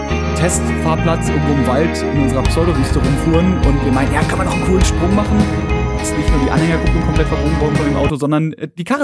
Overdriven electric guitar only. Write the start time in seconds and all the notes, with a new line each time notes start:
Already playing: C#4 D#4 C#5
0.08 D#3 F3 A#3
0.13 D#4 G4 D#5
1.26 A#3 D#4 G4
1.31 D#5
1.56 D#4 G4 D#5
1.61 A#3
2.44 G#2 D#3 A#3
2.49 C4 D#4 C5
3.62 A#3 C4 D#4
3.67 C5
3.92 C4 D#4 C5
3.96 A#3
4.79 E3 G#3
4.83 B3 D#4 B4
5.97 G#3 B3 D#4
6.02 B4
6.26 D#4 B4
6.31 B3
7.13 C#3 G#3
7.18 C#4 D#4 C#5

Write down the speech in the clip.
Testfahrplatz irgendwo im Wald in unserer Pseudowüste rumfuhren und wir meinten, ja, können wir doch einen coolen Sprung machen, ist nicht nur die Anhängerkupplung komplett verbogen worden von dem Auto, sondern äh, die Karre